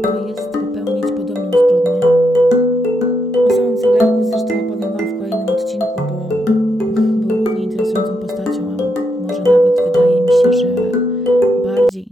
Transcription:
\new Staff \with { instrumentName = "Kalimba" } { \time 12/8 \key g \major \tempo 4. = 121 << { <a' d''>4 d''4. c''4. d''4. d''8 | b'4 b'4. a'4. b'4. b'8 | e''4 e''4. d''4. e''4. e''8~ | e''8 r8 a'4. g'4. a'4. a'8 |
d''4 d''4. c''4. d''4. d''8 | b'4 b'4. a'4. b'4. b'8 | } \\ { g4 r8 d'4 r8 d'4 r8 b'4 r8 | e4 r8 b4 r8 b4 r8 g'4 r8 | a4 r8 e'4 r8 e'4 r8 c''4 r8 | d4 r8 a4 r8 a4 r8 fis'4 r8 |
g4 r8 d'4 r8 d'4 r8 b'4 r8 | e4 r8 b4 r8 b4 r8 g'4 r8 | } >> }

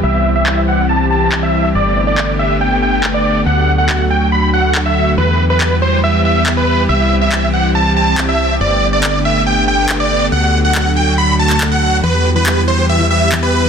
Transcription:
<<
  \new Staff \with { instrumentName = "Supersaw synth" } { \time 4/4 \key e \minor \tempo 4 = 140 e''8 r16 e''8 r16 fis''8 a''8 a''8 r16 e''8 r16 | d''8 r16 d''8 r16 e''8 g''8 g''8 r16 d''8 r16 | fis''8 r16 fis''8 r16 g''8 b''8 fis''8 r16 e''8 r16 | b'8 r16 b'8 r16 c''8 e''8 e''8 r16 b'8 r16 |
e''8 r16 e''8 r16 fis''8 a''8 a''8 r16 e''8 r16 | d''8 r16 d''8 r16 e''8 g''8 g''8 r16 d''8 r16 | fis''8 r16 fis''8 r16 g''8 b''8 a''8 r16 fis''8 r16 | b'8 r16 b'8 r16 c''8 e''8 e''8 r16 b'8 r16 | }
  \new Staff \with { instrumentName = "Synth pluck" } { \time 4/4 \key e \minor r1 | r1 | r1 | r1 |
r1 | r1 | r1 | e16 g'16 g'16 e16 g'16 g'16 e16 g'16 g'16 e16 g'16 g'16 e16 g'16 g'16 e16 | }
  \new Staff \with { instrumentName = "Analog synth pad" } { \time 4/4 \key e \minor <e g c' g'>8 <e g c' g'>16 <e g c' g'>8 <e g c' g'>16 <e g c' g'>8 <e g c' g'>16 <e g c' g'>16 <e g c' g'>8 <e g c' g'>8 <e g c' g'>8 | <d a b g'>8 <d a b g'>16 <d a b g'>8 <d a b g'>16 <d a b g'>8 <d a b g'>16 <d a b g'>16 <d a b g'>8 <d a b g'>8 <d a b g'>8 | <d fis a fis'>8 <d fis a fis'>16 <d fis a fis'>8 <d fis a fis'>16 <d fis a fis'>8 <d fis a fis'>16 <d fis a fis'>16 <d fis a fis'>8 <d fis a fis'>8 <d fis a fis'>8 | <e g b g'>8 <e g b g'>16 <e g b g'>8 <e g b g'>16 <e g b g'>8 <e g b g'>16 <e g b g'>16 <e g b g'>8 <e g b g'>8 <e g b g'>8 |
<e g c' g'>8 <e g c' g'>16 <e g c' g'>8 <e g c' g'>16 <e g c' g'>8 <e g c' g'>16 <e g c' g'>16 <e g c' g'>8 <e g c' g'>8 <e g c' g'>8 | <d a b g'>8 <d a b g'>16 <d a b g'>8 <d a b g'>16 <d a b g'>8 <d a b g'>16 <d a b g'>16 <d a b g'>8 <d a b g'>8 <d a b g'>8 | <d fis a fis'>8 <d fis a fis'>16 <d fis a fis'>8 <d fis a fis'>16 <d fis a fis'>8 <d fis a fis'>16 <d fis a fis'>16 <d fis a fis'>8 <d fis a fis'>8 <d fis a fis'>8 | <e g b g'>8 <e g b g'>16 <e g b g'>8 <e g b g'>16 <e g b g'>8 <e g b g'>16 <e g b g'>16 <e g b g'>8 <e g b g'>8 <e g b g'>8 | }
  \new Staff \with { instrumentName = "FM bass" } { \clef bass \time 4/4 \key e \minor c,1 | g,,1 | d,1 | e,1 |
c,1 | g,,1 | d,1 | e,1 | }
  \new DrumStaff \with { instrumentName = "Drums" } \drummode { \time 4/4 r4 hc4 r4 hc4 | r4 hc4 r4 hc4 | r4 hc4 r4 hc4 | r4 hc4 r4 hc4 |
r4 hc4 r4 hc4 | r4 hc4 r4 hc4 | r4 hc4 r8. hc16 hc4 | r4 hc4 r4 hc4 | }
>>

